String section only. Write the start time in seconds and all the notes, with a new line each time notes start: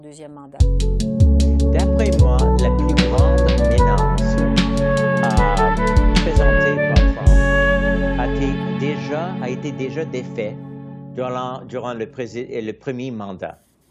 0.60 F#3 A3 C#4 A4
2.19 F#3 B3 D4 B4
3.78 A3 C#4 A4
5.37 A3 D4
6.96 F#3 A3 C#4 A4